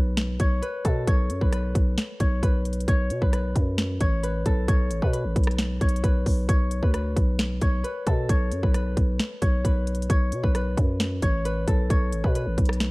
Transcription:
0.00 0.38 B1 loud
0.00 0.62 B4 medium
0.00 0.40 C#5 loud
0.17 snare loud
0.17 closed hi-hat medium
0.40 0.61 B1 loud
0.40 1.07 C#5 medium
0.40 kick loud
0.40 closed hi-hat medium
0.62 1.41 B4 medium
0.62 closed hi-hat medium
0.85 1.07 B2 loud
0.85 3.04 A4 medium
0.85 kick medium
0.85 closed hi-hat medium
1.07 1.31 B1 loud
1.07 2.19 C#5 loud
1.07 kick loud
1.07 closed hi-hat medium
1.30 1.41 F#2 medium
1.30 closed hi-hat medium
1.41 1.74 B1 loud
1.41 1.52 B4 medium
1.41 kick medium
1.53 2.42 B4 medium
1.53 cross-stick medium
1.53 closed hi-hat medium
1.75 1.97 B1 loud
1.75 kick medium
1.75 closed hi-hat medium
1.98 snare loud
1.98 closed hi-hat medium
2.20 2.42 B1 loud
2.20 2.88 C#5 medium
2.20 kick loud
2.20 closed hi-hat medium
2.43 2.86 B1 loud
2.43 3.21 B4 medium
2.43 kick loud
2.43 closed hi-hat medium
2.65 closed hi-hat medium
2.65 open hi-hat medium
2.73 closed hi-hat medium
2.80 closed hi-hat medium
2.88 3.12 B1 loud
2.88 4.00 C#5 loud
2.88 kick loud
2.88 closed hi-hat medium
3.10 3.21 B2 medium
3.10 closed hi-hat medium
3.21 3.54 B1 loud
3.21 3.33 B4 medium
3.21 kick medium
3.33 4.23 B4 medium
3.33 cross-stick medium
3.33 closed hi-hat medium
3.56 3.99 F#2 loud
3.56 kick medium
3.56 closed hi-hat medium
3.78 snare loud
3.78 closed hi-hat medium
4.00 4.44 A1 loud
4.00 4.68 C#5 medium
4.00 kick loud
4.00 closed hi-hat medium
4.23 5.03 B4 medium
4.23 closed hi-hat medium
4.46 4.67 B1 loud
4.46 6.65 A4 medium
4.46 kick medium
4.46 closed hi-hat medium
4.68 4.92 B1 loud
4.68 5.81 C#5 loud
4.68 kick loud
4.68 closed hi-hat medium
4.91 5.02 A1 loud
4.91 closed hi-hat medium
5.02 5.26 B2 loud
5.02 5.13 B4 medium
5.02 kick medium
5.13 6.03 B4 medium
5.13 closed hi-hat medium
5.25 5.35 A1 loud
5.36 5.79 B1 loud
5.36 kick medium
5.36 closed hi-hat medium
5.44 cross-stick loud
5.44 closed hi-hat medium
5.51 closed hi-hat medium
5.59 snare loud
5.59 closed hi-hat medium
5.81 6.03 B1 loud
5.81 6.48 C#5 medium
5.81 kick loud
5.81 closed hi-hat medium
5.89 closed hi-hat medium
5.96 closed hi-hat medium
6.04 6.25 B1 loud
6.04 6.82 B4 medium
6.04 kick loud
6.04 closed hi-hat medium
6.26 6.48 B1 loud
6.26 kick medium
6.26 open hi-hat medium
6.49 6.81 B1 loud
6.49 7.61 C#5 loud
6.49 kick loud
6.49 closed hi-hat medium
6.71 closed hi-hat medium
6.83 7.15 D2 loud
6.83 6.93 B4 medium
6.83 kick medium
6.94 7.83 B4 medium
6.94 cross-stick medium
6.94 closed hi-hat medium
7.16 7.60 B1 loud
7.16 kick loud
7.16 closed hi-hat medium
7.39 snare loud
7.39 closed hi-hat medium
7.61 7.83 B1 loud
7.61 8.29 C#5 medium
7.61 kick loud
7.61 closed hi-hat medium
7.84 8.63 B4 medium
7.84 closed hi-hat medium
8.06 8.28 B2 loud
8.06 10.26 A4 medium
8.06 kick medium
8.06 closed hi-hat medium
8.29 8.53 B1 loud
8.29 9.41 C#5 loud
8.29 kick loud
8.29 closed hi-hat medium
8.52 8.63 F#2 medium
8.52 closed hi-hat medium
8.63 8.96 B1 loud
8.63 8.74 B4 medium
8.63 kick medium
8.74 9.64 B4 medium
8.74 cross-stick medium
8.74 closed hi-hat medium
8.97 9.19 B1 loud
8.97 kick medium
8.97 closed hi-hat medium
9.19 snare loud
9.19 closed hi-hat medium
9.42 9.64 B1 loud
9.42 10.09 C#5 medium
9.42 kick loud
9.42 closed hi-hat medium
9.64 10.08 B1 loud
9.64 10.43 B4 medium
9.64 kick loud
9.64 closed hi-hat medium
9.87 closed hi-hat medium
9.87 open hi-hat medium
9.95 closed hi-hat medium
10.02 closed hi-hat medium
10.10 10.34 B1 loud
10.10 11.22 C#5 loud
10.10 kick loud
10.10 closed hi-hat medium
10.32 10.43 B2 medium
10.32 closed hi-hat medium
10.43 10.76 B1 loud
10.43 10.55 B4 medium
10.43 kick medium
10.55 11.45 B4 medium
10.55 cross-stick medium
10.55 closed hi-hat medium
10.77 11.21 F#2 loud
10.77 kick loud
10.77 closed hi-hat medium
11.00 snare loud
11.00 closed hi-hat medium
11.22 11.66 A1 loud
11.22 11.90 C#5 medium
11.22 kick loud
11.22 closed hi-hat medium
11.45 12.25 B4 medium
11.45 closed hi-hat medium
11.68 11.89 B1 loud
11.68 12.90 A4 medium
11.68 kick medium
11.68 closed hi-hat medium
11.90 12.14 B1 loud
11.90 12.90 C#5 loud
11.90 kick loud
11.90 closed hi-hat medium
12.12 12.23 A1 loud
12.12 closed hi-hat medium
12.24 12.48 B2 loud
12.24 12.35 B4 medium
12.24 kick medium
12.35 12.90 B4 medium
12.35 closed hi-hat medium
12.47 12.57 A1 loud
12.58 12.90 B1 loud
12.58 kick medium
12.58 closed hi-hat medium
12.65 cross-stick loud
12.65 closed hi-hat medium
12.73 closed hi-hat medium
12.80 snare loud
12.80 closed hi-hat medium

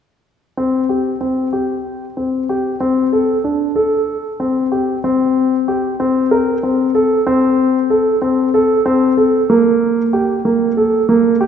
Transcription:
0.57 0.83 C4 medium
0.89 1.15 G4 soft
1.21 1.46 C4 soft
1.53 2.04 G4 soft
2.17 2.42 C4 soft
2.49 2.75 G4 soft
2.80 3.06 C4 medium
3.13 3.38 A4 medium
3.44 3.70 D4 medium
3.76 4.27 A4 medium
4.40 4.66 C4 medium
4.72 4.97 G4 medium
5.04 5.55 C4 medium
5.68 5.93 G4 medium
6.00 6.25 C4 medium
6.31 6.57 A#4 medium
6.63 6.89 C4 medium
6.95 7.20 A4 medium
7.27 7.78 C4 medium
7.90 8.16 A4 medium
8.22 8.48 C4 medium
8.54 8.80 A4 medium
8.86 9.11 C4 medium
9.17 9.43 A4 medium
9.50 10.01 A#3 medium
10.13 10.39 G4 medium
10.45 10.71 A#3 medium
10.77 11.03 A4 medium
11.09 11.34 A#3 medium
11.41 11.48 G4 medium

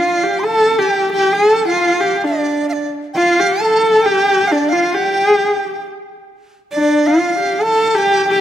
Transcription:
0.00 0.25 F4 medium
0.00 0.41 F5 medium
0.24 0.46 G4 medium
0.39 0.46 C6 medium
0.45 0.80 A4 loud
0.45 0.79 A5 medium
0.78 1.12 G4 medium
0.78 1.11 G5 medium
1.13 1.34 G4 loud
1.13 1.37 G5 medium
1.33 1.68 A4 loud
1.33 1.70 A5 medium
1.68 2.02 F4 medium
1.68 2.25 F5 medium
2.01 2.25 G4 medium
2.24 2.91 D4 medium
2.24 2.67 D5 medium
2.69 2.90 D5 medium
2.69 2.74 F5 medium
3.13 3.41 F4 loud
3.13 3.63 F5 medium
3.13 3.18 G5 medium
3.40 3.61 G4 medium
3.62 4.07 A4 loud
3.62 4.04 A5 medium
4.02 4.53 G4 loud
4.02 4.49 G5 medium
4.48 4.53 F5 medium
4.52 4.74 D4 medium
4.52 4.70 D5 medium
4.69 4.96 F4 loud
4.69 4.95 F5 medium
4.93 5.84 G4 medium
4.93 5.05 F#5 medium
5.05 5.83 G5 medium
6.71 7.08 D4 medium
6.71 7.08 D5 medium
7.06 7.39 F4 medium
7.06 7.64 F5 medium
7.40 7.63 G4 medium
7.62 7.96 A4 loud
7.62 7.99 A5 medium
7.95 8.28 G4 loud
7.95 8.31 G5 medium
8.29 8.40 G4 loud
8.29 8.40 G5 medium

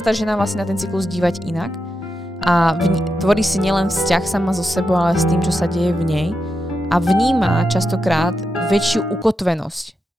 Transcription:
0.00 0.38 G2 medium
0.00 0.80 A#3 soft
0.00 1.36 D4 soft
0.00 0.43 A4 soft
0.00 0.38 A#4 soft
0.00 2.83 C5 medium
0.00 2.78 D5 medium
0.00 1.82 F5 medium
0.38 2.83 G2 medium
0.38 2.83 A#4 medium
0.81 2.40 A#3 soft
1.19 2.01 F4 soft
1.61 2.83 C4 soft
2.02 2.83 F4 soft
2.41 2.83 A#3 soft
2.41 2.83 F5 medium
2.79 5.13 E2 medium
2.79 6.70 D5 medium
3.18 4.74 G3 soft
3.57 4.35 F#4 soft
3.57 4.74 A4 medium
3.96 5.13 G4 medium
3.96 7.46 B4 medium
4.36 5.17 F#4 soft
4.75 7.46 G3 soft
4.75 7.46 A4 medium
5.14 7.46 E2 medium
5.14 7.46 G4 medium
5.54 7.06 A3 soft
5.92 6.68 D4 soft
6.32 7.47 B3 medium
6.69 7.47 D4 medium
7.07 7.47 A3 medium
7.07 7.47 G5 medium
7.44 9.22 A#2 medium
7.44 8.54 F5 medium
7.81 9.22 G#3 soft
8.18 8.92 D#4 medium
8.18 9.22 D#5 medium
8.55 9.22 G#4 medium
8.55 9.22 F5 medium
8.93 9.22 D#4 medium

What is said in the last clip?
tá žena vlastne na ten cyklus dívať inak a vní- tvorí si nielen vzťah sama so sebou, ale s tým, čo sa deje v nej a vníma častokrát väčšiu ukotvenosť